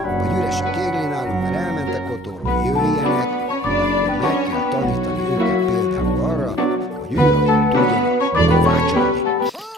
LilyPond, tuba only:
\new Staff \with { instrumentName = "Tuba" } { \clef bass \time 4/4 \key b \minor \tempo 4 = 102 fis,,4 r4 fis,,4 r4 | b,,4 r4 fis,,4 r4 | b,,4 r4 b,,4 r4 | d,4 r4 e,,4 r4 | }